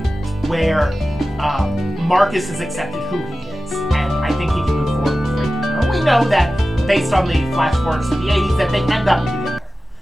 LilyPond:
<<
  \new Staff \with { instrumentName = "Glockenspiel" } { \time 5/4 \key g \major \tempo 4 = 156 r1 r4 | r1 r8 d'''8 | e'''4. d'''4. fis'''4. g'''8~ | g'''2~ g'''8 r2 d'''8 |
e'''4. d'''4. fis'''4. g'''8 | }
  \new Staff \with { instrumentName = "Clean electric guitar" } { \time 5/4 \key g \major g'8 b'8 g'8 d''8 b'8 d''8 g'8 e''8 d''8 fis'8 | g'8 b'8 g'8 d''8 b'8 d''8 g'8 e''8 d''8 fis'8 | c''8 d''8 c''8 d''8 a'8 c''8 a'8 b'8 fis'8 d''8 | c''8 d''8 c''8 d''8 a'8 c''8 a'8 c''8 g'8 d''8 |
b'8 c''8 b'8 d''8 a'8 b'8 a'8 b'8 fis'8 d''8 | }
  \new Staff \with { instrumentName = "Clean electric guitar" } { \time 5/4 \key g \major << { g4 b8 e'8 b16 d'8. b8 b16 d'4~ d'16 | <d b d' fis'>4 b8 a'8 d'4 b8 b16 d'4~ d'16 | <d a c' fis'>8 c'8 fis'4 c'4. g16 a16 a8 c'8 | a8 e'8 g'4 e'4. g16 a16 a8 e'8 |
a8 b16 d'16 fis'4 d'4. g16 a16 a8 d'8 | } \\ { g,8 d2 d4. g,8 d8 | g,8 d2 d4. g,8 d8 | d,4. d4 a,4. d,4 | c4. e4 g,4. c4 |
b,4. d4 fis,4. b,4 | } >> }
  \new Staff \with { instrumentName = "Picked electric bass" } { \clef bass \time 5/4 \key g \major g,,4. g,8 g,,8 d,4. g,4 | r1 r4 | d,4. fis,8 d,8 d,2 r8 | c,8 c4 c,8 a,,8 c16 r16 c8 c,8 c4 |
b,,4. d,8 b,,8 b,,2 r8 | }
  \new DrumStaff \with { instrumentName = "Drums" } \drummode { \time 5/4 <hh bd>8 <hh sn>8 <hh sn>8 <hh bd sn>8 <hh bd>8 <hh bd>8 <hh sn>8 hh8 <hh bd sn>8 <hh sn>8 | r4 r4 r4 r4 r4 | <hh bd>8 <hh sn>8 <hh sn>8 <hh bd>8 <hh bd sn>8 hh8 <hh sn>8 <hh sn>8 hh8 hh8 | <hh bd>8 hh8 <hh sn>8 <hh bd sn>8 <hh bd>8 <hh bd sn>8 <hh sn>8 <hh bd>8 <hh bd sn>8 <hh sn>8 |
<hh bd>8 hh8 <hh sn>8 <hh bd>8 <hh bd>8 hh8 <hh sn>8 hh8 hh8 <hh sn>8 | }
>>